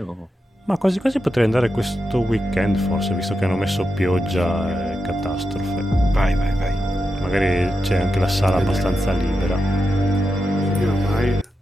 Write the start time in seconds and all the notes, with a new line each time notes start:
0.32 G3 F5
0.36 G1 G2
0.55 D4
3.22 G4
3.59 A#4
5.92 impact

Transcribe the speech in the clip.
O... Ma quasi quasi potrei andare questo weekend forse, visto che hanno messo pioggia e catastrofe. Vai, vai, vai. Magari c'è anche la sala Eh, abbastanza libera. Sì, ormai.